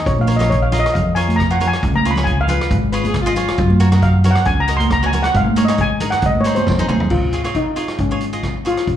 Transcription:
0.06 A#1 C#5, kick, closed hi-hat
0.18 F5, high conga
0.27 F4 A#4 C#5, closed hi-hat
0.36 F4 A#4 C#5 D#5, low conga
0.41 cross-stick, closed hi-hat
0.50 C#5, kick, closed hi-hat
0.62 F5
0.72 F4 A#4 D#5, closed hi-hat, low conga
0.79 D#5
0.86 cross-stick, closed hi-hat
0.94 F2 F5, kick, closed hi-hat
1.15 F4 A#4 C#5 G#5, closed hi-hat
1.28 closed hi-hat, high conga
1.36 A#5, kick, cross-stick, closed hi-hat
1.51 F4 A#4 C#5 F#5
1.60 F4 A#4 C#5, closed hi-hat, low conga
1.67 G#5
1.73 cross-stick, closed hi-hat
1.83 C#2, kick, closed hi-hat
1.94 A#5, high conga
2.05 F4 G#4 C#5, closed hi-hat
2.11 B5
2.16 F4 G#4 C#5, cross-stick, closed hi-hat, low conga
2.24 G#5, kick, closed hi-hat
2.41 F5
2.48 F4 G#4 B4, closed hi-hat, low conga
2.61 cross-stick, closed hi-hat
2.71 G#1, kick, closed hi-hat
2.92 F4 G#4 B4 C#5, closed hi-hat
3.04 G#4, closed hi-hat, high conga
3.14 kick, cross-stick, closed hi-hat
3.22 F4
3.26 F4 G#4 D#5
3.36 F4 G#4 C#5, closed hi-hat, low conga
3.48 cross-stick, closed hi-hat
3.58 F#2, kick, closed hi-hat
3.70 high conga
3.80 F#4 A#4 C#5, closed hi-hat
3.92 F#4 A#4 D#5, cross-stick, closed hi-hat, low conga
4.02 F5, kick, closed hi-hat
4.24 F#4 A#4 C#5, closed hi-hat, low conga
4.31 F#5
4.35 cross-stick, closed hi-hat
4.45 C#2 G#5, kick, closed hi-hat
4.60 A#5
4.68 F#4 A#4 D#5, closed hi-hat
4.77 C6, closed hi-hat, high conga
4.90 A#5, kick, cross-stick, closed hi-hat
5.03 F#4 A#4 C#5 G#5
5.13 F#4 A#4 C#5, closed hi-hat, low conga
5.23 F#5, cross-stick, closed hi-hat
5.34 G#2 F5, kick, closed hi-hat
5.46 high conga
5.56 D#4 G#4 C#5, closed hi-hat, high conga
5.65 D#4 D#5, cross-stick, closed hi-hat
5.69 G#4 C#5
5.78 G#5, kick, closed hi-hat
6.00 D#4 G#4 A#4, closed hi-hat, low conga
6.10 F#5, cross-stick, closed hi-hat
6.22 G#2, kick, closed hi-hat
6.26 D#5
6.35 high conga
6.41 C#5, closed hi-hat
6.45 D#4 G#4 C5
6.55 C5, closed hi-hat, high conga
6.66 F2, kick, snare
6.78 D#4 G#4 C5, high tom
6.88 D#2 D#4 G#4 C5, mid tom, high conga, low conga
7.00 floor tom
7.10 C#2 F4, kick, crash
7.32 F4 G#4 C#5, closed hi-hat
7.44 F4 G#4 C#5, cross-stick, closed hi-hat
7.55 D#4, kick, closed hi-hat
7.76 F4 G#4 C#5, closed hi-hat
7.88 cross-stick, closed hi-hat
7.98 G#1 C#4, kick, closed hi-hat
8.11 F4 G#4 C#5
8.21 closed hi-hat
8.33 F4 G#4 D#5, closed hi-hat
8.43 kick, cross-stick, closed hi-hat
8.65 F4 G#4 C#5, closed hi-hat
8.77 cross-stick, closed hi-hat
8.87 A#1, kick, closed hi-hat

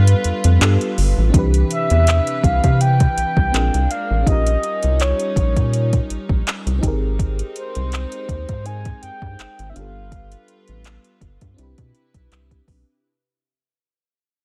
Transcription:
Already playing: G2 G3 B3 D4 F4 G4 A4 B4 F5
0.07 closed hi-hat
0.24 F2, closed hi-hat
0.44 F2, closed hi-hat
0.59 G2 B3 D4 F4 G4, clap, closed hi-hat
0.64 A4
0.81 closed hi-hat
0.98 G1, open hi-hat
1.18 A1
1.30 C4 D4
1.34 C2 C3 E3 G4 B4, kick, closed hi-hat
1.39 B4
1.54 closed hi-hat
1.71 E5, closed hi-hat
1.90 E2, closed hi-hat
2.07 clap, closed hi-hat
2.27 closed hi-hat
2.44 C2 F5, kick, closed hi-hat
2.64 C3, kick, closed hi-hat
2.81 G5, closed hi-hat
3.00 kick, closed hi-hat
3.17 C2, closed hi-hat
3.37 C2, kick
3.52 A#1 G#3 A#3 C4 D4 F4 G#4, clap, closed hi-hat
3.56 A#4
3.74 C2, closed hi-hat
3.91 F5, closed hi-hat
4.11 A1
4.23 G3 C#4 D#4
4.27 A#1 F4 G4 D#5, kick, closed hi-hat
4.31 A#4
4.47 closed hi-hat
4.63 closed hi-hat
4.83 C2, closed hi-hat
5.00 C#5, clap, closed hi-hat
5.20 closed hi-hat
5.36 A#1, kick, closed hi-hat
5.57 A#2, kick, closed hi-hat
5.73 closed hi-hat
5.93 kick, closed hi-hat
6.10 A#1, closed hi-hat
6.29 A#1, kick
6.47 clap, closed hi-hat
6.66 C2, closed hi-hat
6.78 C4 D#4
6.83 G#1 G#3 C4 D#4 G4 G#4, kick, closed hi-hat
6.87 A#4
7.19 kick, closed hi-hat
7.39 closed hi-hat
7.56 C5, closed hi-hat
7.75 C2, closed hi-hat
7.92 clap, closed hi-hat
8.12 closed hi-hat
8.29 D#2, kick, closed hi-hat
8.49 G#2, kick, closed hi-hat
8.64 C4 D#4 G#4 G#5, closed hi-hat
8.68 C5
8.85 kick, closed hi-hat
9.02 G2 G5, closed hi-hat
9.22 G2, kick
9.39 G#1, clap, closed hi-hat
9.59 G#1, closed hi-hat
9.70 B3 E5
9.74 G1 G3 D4 F4 B4 F5, closed hi-hat
9.78 G4 A4
10.12 kick, closed hi-hat
10.32 closed hi-hat
10.48 closed hi-hat
10.68 A1, closed hi-hat
10.84 clap, closed hi-hat
11.04 closed hi-hat
11.21 G1, kick, closed hi-hat
11.41 G2, kick, closed hi-hat
11.54 C4 D4
11.58 C2 C3 E4 G4 B4, closed hi-hat
11.63 B4
11.78 B2, kick, closed hi-hat
11.95 closed hi-hat
12.14 B1, kick, closed hi-hat
12.32 C2, clap, closed hi-hat
12.51 kick, closed hi-hat
12.68 B1, kick, open hi-hat

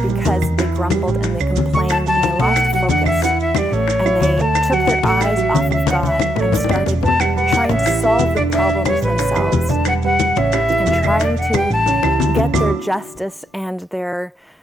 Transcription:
Already playing: A#1
0.08 G3 G4, high bongo, high conga, maracas
0.25 E2 D#3 D#4, high bongo, low bongo, high conga, maracas
0.42 high bongo, high conga, claves, maracas
0.58 E3 E4, high bongo, high conga, maracas
0.74 high conga, maracas
0.90 G3 G4, high bongo, high conga, claves, maracas
1.07 A1 G3 G4, high bongo, high conga, maracas
1.23 high bongo, high conga, maracas
1.40 C#2 C#4 C#5, high bongo, high conga, claves, maracas
1.56 D2, high bongo, low bongo, high conga, maracas
1.73 A3 A4 C#6, high bongo, high conga, maracas
1.89 A5, high bongo, high conga, claves, maracas
2.06 F#3 F#4 A5, high conga, maracas
2.23 high bongo, high conga, maracas
2.39 B1 A3 A4 F#5, high bongo, high conga, maracas
2.56 high bongo, high conga, claves, maracas
2.72 F#3 F#4 F#5, high bongo, high conga, maracas
2.89 E2 D3 D4 F#5, high bongo, low bongo, high conga, maracas
3.05 E5, high bongo, high conga, claves, maracas
3.22 E3 E4 F#5, high bongo, high conga, maracas
3.38 E5, high conga, maracas
3.55 G3 G4 D5, high bongo, high conga, claves, maracas
3.71 A1 A3 A4 C#5, high bongo, high conga, maracas
3.88 high bongo, high conga, maracas
4.05 E4 E5, high bongo, high conga, claves, maracas
4.21 D2, high bongo, low bongo, high conga, maracas
4.38 A3 A4 A5, high bongo, high conga, maracas
4.54 high bongo, high conga, claves, maracas
4.71 F#3 F#4 F#5, high conga, maracas
4.87 high bongo, high conga, maracas
5.03 A1 A3 A4 F#5, high bongo, high conga, maracas
5.21 E5, high bongo, high conga, claves, maracas
5.37 F#3 F#4, high bongo, high conga, maracas
5.53 D2 C#3 C#4, high bongo, low bongo, high conga, maracas
5.71 E5, high bongo, high conga, claves, maracas
5.86 C#3 C#4, high bongo, high conga, maracas
5.90 F#5
6.03 E5, high conga, maracas
6.19 F#3 F#4, high bongo, high conga, claves, maracas
6.35 A1 A3 A4, high bongo, low conga, maracas
6.40 C#5
6.52 high bongo, low conga, maracas
6.57 D5
6.64 high bongo
6.69 F#1 C#3 D5, low conga, claves, maracas
6.76 low bongo
6.86 E1, low bongo, maracas
7.02 B3 B4 A5, low conga, maracas
7.08 low bongo
7.19 G3 G4 B4 F#5, high bongo, high conga, claves, maracas
7.36 G3 G4 B4 F#5, high conga, maracas
7.52 high bongo, high conga, maracas
7.65 D5
7.69 A1 C#3 C#4 C#5 E5, high bongo, high conga, maracas
7.86 E3 E4 G4, high bongo, high conga, claves, maracas
8.02 E3 E4 G4 E5, high bongo, high conga, maracas
8.19 E1, high bongo, low bongo, high conga, maracas
8.36 D3 D4 D5, high bongo, high conga, claves, maracas
8.52 D3 D4 D5 E5, high bongo, high conga, maracas
8.69 high conga, maracas
8.85 G3 G4 B4 C#5, high bongo, high conga, claves, maracas
9.02 A1 B4, high bongo, high conga, maracas
9.18 C#3 C#4 C#5, high bongo, high conga, maracas
9.35 F#1 E3 E4 G4, high bongo, high conga, claves, maracas
9.52 E1, high bongo, low bongo, high conga, maracas
9.69 D3 D4 D5 A5, high bongo, high conga, maracas
9.85 G3 G4 B4 F#5, high bongo, high conga, claves, maracas
10.02 G3 G4 B4 F#5, high conga, maracas
10.19 high bongo, high conga, maracas
10.36 A1 C#3 C#4 C#5 E5, high bongo, high conga, maracas
10.52 E3 E4 G4, high bongo, high conga, claves, maracas
10.69 E3 E4 G4, high bongo, high conga, maracas
10.86 E1, high bongo, low bongo, high conga, maracas
11.03 D3 D4 D5, high bongo, high conga, claves, maracas
11.19 D3 D4 D5, high bongo, maracas
11.37 F#5, high conga, maracas
11.53 G3 G4 B4 G5, high bongo, high conga, claves, maracas
11.70 A1 A5, high bongo, high conga, maracas
11.86 C#3 C#4 C#5, high bongo, high conga, maracas
12.03 C#2 E3 E4 G4, high bongo, high conga, claves, maracas
12.20 D2, low bongo, high conga, maracas
12.36 C#3 C#4 C#5, low bongo, high conga, maracas
12.53 D2 D3 A3 C#4 D4 E4 F#4 D6, low bongo, low conga, claves, maracas

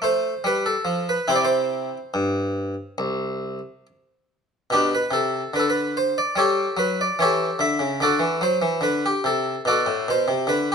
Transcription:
0.02 A3 C5
0.44 G3 B4
0.66 A4
0.85 F3
1.09 B4
1.28 C3 C4 E4 C5
1.36 D5
1.45 C5
2.14 G2
2.98 C2
4.70 B2 B3 D4 G4
4.95 B4
5.11 C3 A4
5.54 D3 B4
5.59 A4
5.70 B4
5.97 C5
6.18 D5
6.36 G3 G4 A4 C#5
6.77 F#3 B4
7.01 D5
7.19 E3 G4 A4 C#5
7.59 D3 E5
7.79 C#3
8.00 D3 F#4 A4 D5
8.20 E3
8.41 F#3 C5
8.62 E3
8.81 D3 B4
9.06 G4
9.24 C3 A4
9.65 B2 F#4 A4 D5
9.86 A2
10.08 B2 C5
10.28 C3
10.47 D3 B4

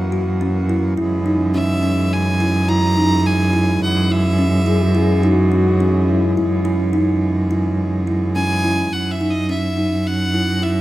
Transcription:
Already playing: F#2 E3 A#3 F#4
0.12 F#4
0.41 C#4
0.69 E4
0.97 F#2 C#3 E3 G#3 E4
1.26 D#4
1.54 C#4 E5
1.83 C#4
2.13 G#5
2.40 E4
2.69 E4 A#5
2.97 D#4
3.26 G#5
3.53 E4
3.83 F#5
4.10 E4 E5
4.39 C#4
4.66 E4 G#4
4.82 F#4
4.95 E4 G#4
5.23 D#4 F#4
5.52 C#4
5.80 C#4
6.09 E4
6.37 E4
6.65 E4
6.93 D#4
7.51 E4
8.07 E4
8.36 C#4 G#5
8.65 E4
8.92 F#2 F#5
9.11 E5
9.21 D#4
9.30 D#5
9.49 C#4 E5
9.77 D#4
10.07 F#5
10.34 E4
10.62 E4 E5

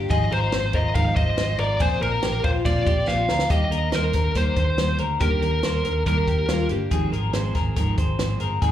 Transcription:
Already playing: G4
0.09 G#1 G#2 D#3 F3 G#3 C4 F4 G#4 D#5, kick, ride
0.30 G#1 F3 G#3 C4 F4 A#4 C5, ride
0.51 G#1 F3 G#3 C4 F4 C5, snare, ride
0.73 G#1 F3 G#3 C4 F4 A#4 D#5, kick, ride
0.94 G#1 G#2 D#3 F3 G#3 C4 F4 A#4 F5, kick, ride
1.16 G#1 F3 G#3 C4 F4 C5 D#5, kick, ride
1.37 G#1 F3 G#3 C4 F4, snare, ride
1.58 G#1 F3 G#3 C4 F4 A#4 D5, ride
1.79 A#1 A#2 D3 F3 A#3 C4 F4 G#4 C5, kick, ride
2.01 A#1 F3 A#3 C4 F4 A#4, ride
2.21 A#1 F3 A#3 C4 F4 G4, snare, ride
2.43 A#1 F3 A#3 C4 F4 C5, kick, ride
2.65 A#1 A#2 D3 F3 A#3 C4 F4 D5, kick, ride
2.86 A#1 F3 A#3 C4 F4 G4, kick, ride
3.07 A#1 F3 A#3 C4 F4 F5, snare
3.28 D2 F3 A#3 C4 F4 A#4, snare
3.39 snare
3.50 D#2 D#3 G3 A#3 D4 G4 D#5, kick, closed hi-hat
3.71 D#2 A#3 D4 G4 A#4, closed hi-hat
3.92 D#2 G3 A#3 D4 G4 A#4 C5, snare, closed hi-hat
4.13 D#2 A#3 D4 G4 A#4, kick, snare, closed hi-hat
4.34 D#2 D#3 G3 A#3 D4 G4 A#4 C5, kick, closed hi-hat
4.55 D#2 A#3 D4 G4 C5, kick, closed hi-hat
4.77 D#2 G3 A#3 D4 G4, snare, closed hi-hat
4.98 D2 A#3 D4 G4 A#4, closed hi-hat
5.20 D#2 D#3 G3 A#3 D4 G4 A#4, kick, closed hi-hat
5.42 D#2 A#3 D4 G4 A#4, closed hi-hat
5.62 D#2 G3 A#3 D4 G4 C5, snare, closed hi-hat
5.84 D#2 A#3 D4 G4 A#4, closed hi-hat
6.06 D#2 D#3 G3 A#3 D4 G4 A#4, kick, closed hi-hat
6.26 D#2 A#3 D4 G4, kick, closed hi-hat
6.48 D#2 G3 A#3 D4 F4 G4, snare, closed hi-hat
6.69 G1 A#3 D4 G4, closed hi-hat
6.91 G#1 G#2 D#3 F3 G#3 C4 G#4, kick, closed hi-hat
7.12 G#1 F3 G#3 C4 G#4 A#4, closed hi-hat
7.33 G#1 F3 G#3 C4 G#4 C5, snare, closed hi-hat
7.55 G#1 F3 G#3 C4 G#4 A#4, kick, snare, closed hi-hat
7.76 G#1 G#2 D#3 F3 G#3 C4 G#4 A#4, kick, closed hi-hat
7.98 G#1 F3 G#3 C4 G#4 C5, kick, closed hi-hat
8.18 G#1 F3 G#3 C4 G#4, snare, closed hi-hat
8.40 G1 F3 G#3 C4 G#4 A#4, closed hi-hat
8.62 G#1 G#2 D#3 F3 G#3 C4 G#4, kick, closed hi-hat

